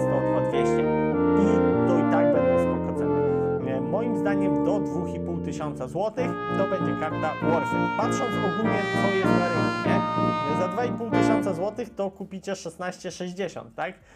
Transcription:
Already playing: tuba C2, trombone C4, flugelhorn D#4, french horn C5, trumpet A5
0.22 trombone D#4
0.52 tuba D#2, flugelhorn F4, trombone F4, french horn A#4, trumpet G5
0.83 flugelhorn D#4, trombone D#4
1.13 tuba F2, flugelhorn D4, trombone D4, french horn A#4, trumpet F5
1.43 trombone C4, flugelhorn D4
1.72 tuba A#2, trombone D4, flugelhorn G4
2.03 flugelhorn F4, french horn D5
2.33 tuba F2, trombone C4, flugelhorn F4, french horn C5
2.64 flugelhorn D#4
2.96 tuba F1, flugelhorn D4, trombone D4, french horn A4, trumpet F5
3.28 flugelhorn C4, trombone C4
3.60 tuba A#1, trombone D4, flugelhorn D4, french horn A#4, trumpet D5
4.25 tuba D2
4.90 tuba F2
5.53 tuba D2
6.17 tuba A#1, trombone F3, french horn A#3, flugelhorn D4, trumpet G#4
6.48 tuba A#1, trombone F3, french horn A#3, flugelhorn D4
6.79 tuba A#1, trombone F3, french horn A#3, flugelhorn D4
7.10 tuba A#1, trombone F3, french horn A#3, flugelhorn D4, trumpet C5
7.40 tuba A#1, trombone F3, french horn A#3, flugelhorn D4, trumpet A#4
7.71 tuba A#1, trombone F3, french horn A#3, flugelhorn D4
8.01 tuba A#1, trombone F3, french horn A#3, flugelhorn D4, trumpet G#4
8.32 tuba A#1, trombone F3, french horn A#3, flugelhorn D4
8.62 tuba A#1, trombone G3, french horn A#3, flugelhorn D#4, trumpet G4
8.93 tuba A#1, trombone G3, french horn A#3, flugelhorn D#4
9.23 tuba A#1, trombone G3, french horn A#3, flugelhorn D#4, trumpet F4
9.54 tuba A#1, trombone G3, french horn A#3, flugelhorn D#4
9.84 tuba A#1, trombone G3, french horn A#3, flugelhorn D#4, trumpet D#4
10.16 tuba A#1, trombone G3, french horn A#3, flugelhorn D#4
10.48 tuba A#1, trombone G3, french horn A#3, flugelhorn D#4
10.79 tuba A#1, trombone G3, french horn A#3, flugelhorn D#4
11.11 tuba A#1, trombone F3, french horn A#3, flugelhorn D4, trumpet D4

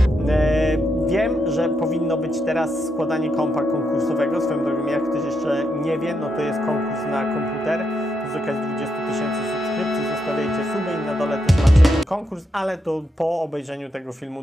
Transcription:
Already playing: analog synth pad C#4 B4 D#5
0.06 analog synth pad B3 D#4 E4 C#5, impact
2.92 analog synth pad B3 D#4 E4 C#5
5.77 analog synth pad A3 F#4 G#4 E5
8.63 analog synth pad A3 F#4 G#4 E5
11.49 sub bass C#2, analog synth pad C#4 D#4 E4 B4, synth texture E6, kick, closed hi-hat
11.58 snare
11.67 kick, closed hi-hat
11.76 kick
11.85 snare, closed hi-hat
11.94 snare

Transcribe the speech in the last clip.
E, wiem, że powinno być teraz składanie kompa konkursowego. Swoją drogą, jak ktoś jeszcze nie wie, no to jest konkurs na komputer z okazji 20 tysięcy subskrypcji. Zostawiajcie suby i na dole też macie ten konkurs, ale to po obejrzeniu tego filmu